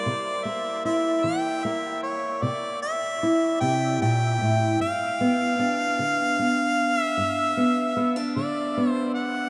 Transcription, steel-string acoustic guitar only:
\new Staff \with { instrumentName = "Steel-string acoustic guitar" } { \time 12/8 \key g \mixolydian \tempo 4. = 51 << { r8 bes8 e'4 bes4. r8 e'2 | r8 b8 d'4 b4. b8 b16 d'8. b4 | } \\ { c4 r8 e4 r8 c4 r8 c8 bes,8 a,8 | g,4 r8 d4 r8 g,4 r8 d4 r8 | } >> }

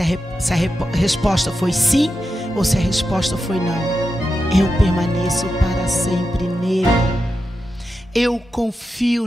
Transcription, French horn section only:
\new Staff \with { instrumentName = "French horn section" } { \time 4/4 \key bes \minor \tempo 4 = 141 << { des'1 | c'1 | des'4 des'4 ees'4 r4 | des'4 des'2~ des'8 r8 |
des'8 r2. r8 | } \\ { f1~ | f1 | f4 f4 ges4 f4 | f4 f2~ f8 r8 |
f8 r2. r8 | } >> }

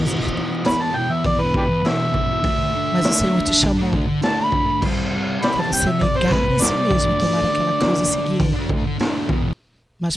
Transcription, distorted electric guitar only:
\new Staff \with { instrumentName = "Distorted electric guitar" } { \clef bass \time 4/4 \key d \mixolydian \tempo 4 = 101 <e, b, e>8 <e, b, e>8 <e, b, e>8 <e, b, e>8. <b, e>16 <e, b, e>8 <e, b, e>8 <e, b, e>16 <b, e>16 | <d a d'>8 <d a d'>8 <d a d'>8 <d a d'>8. <a d'>16 <d a d'>8 <d a d'>8 <d a d'>16 <a d'>16 | <c g c'>8 <c g c'>8 <c g c'>8 <c g c'>8. <g c'>16 <c g c'>8 <c g c'>8 <d a d'>16 <a d'>16 | <d a d'>8 <d a d'>8 <d a d'>8 <d a d'>8. <a d'>16 <d a d'>8 <d a d'>8 <e, b, e>16 <b, e>16 | }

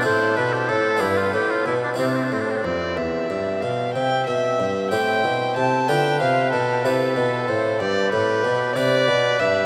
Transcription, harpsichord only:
<<
  \new Staff \with { instrumentName = "Harpsichord" } { \time 6/8 \key c \major \tempo 4. = 62 <c' e'>4. <b d' g'>4. | <c' e' g'>2. | r4. <c' e' g'>4. | <b d' f'>4. <e' g'>4. |
r4. <d' g'>4. | }
  \new Staff \with { instrumentName = "Harpsichord" } { \clef bass \time 6/8 \key c \major a,8 b,8 a,8 g,8 a,8 b,8 | c8 a,8 f,8 e,8 g,8 b,8 | c8 b,8 g,8 a,8 b,8 c8 | d8 c8 b,8 c8 b,8 a,8 |
g,8 a,8 b,8 c8 b,8 g,8 | }
>>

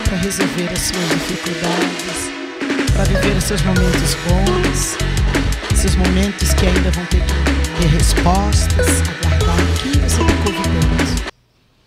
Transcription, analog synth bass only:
\new Staff \with { instrumentName = "Analog synth bass" } { \clef bass \time 4/4 \key fis \minor \tempo 4 = 170 r1 | r1 | fis,,8. fis,,8 fis,,16 r8 fis,,8. fis,,8 fis,,16 r8 | fis,,8. fis,,8 fis,,16 r8 fis,,8. fis,,8 fis,,16 r8 |
cis,8. cis,8 cis,16 r8 cis,8. cis,8 cis,16 r8 | cis,8. cis,8 cis,16 r8 gis,,8. gis,,8 cis,8. | e,8. e,8 e,16 r8 e,8. e,8 e,16 r8 | e,8. e,8 e,16 r8 e,8. e,8 e,16 r8 | }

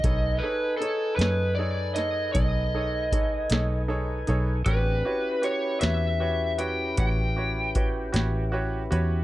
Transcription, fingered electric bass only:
\new Staff \with { instrumentName = "Fingered electric bass" } { \clef bass \time 12/8 \key b \dorian \tempo 4. = 52 b,,8 r4 fis,4. b,,4. b,,4 b,,8 | a,,8 r4 e,4. a,,4. a,,4 e,8 | }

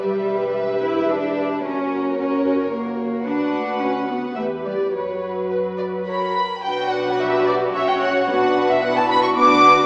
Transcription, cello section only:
\new Staff \with { instrumentName = "Cello section" } { \time 3/4 \key b \minor \tempo 4 = 110 g4. e'8 d'4 | cis'4 cis'4 ais4 | d'4 cis'8 b8 a8 g8 | fis2 r4 |
r4 g'4 fis'4~ | fis'4 e'4 d'4 | }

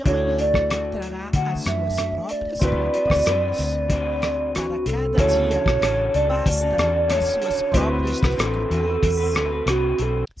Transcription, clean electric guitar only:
\new Staff \with { instrumentName = "Clean electric guitar" } { \time 4/4 \key d \major \tempo 4 = 94 <d a fis'>4 <d a fis'>4 <d a fis'>2 | <d c' fis' b'>8 <c' fis' b'>8 <d c' fis' b'>4 <d c' fis' b'>2 | <d cis' fis' a'>8. <cis' fis' a'>16 <d cis' fis' a'>8 <d cis' fis' a'>16 <cis' fis' a'>8 <cis' fis' a'>16 <d cis' fis' a'>16 <cis' fis' a'>16 <d cis' fis' a'>8 <d cis' fis' a'>8 | <d c' fis' b'>16 <c' fis' b'>8 <c' fis' b'>16 <d c' fis' b'>8 <d c' fis' b'>16 <c' fis' b'>8 <c' fis' b'>16 <d c' fis' b'>16 <c' fis' b'>16 <d c' fis' b'>8 <d c' fis' b'>8 | }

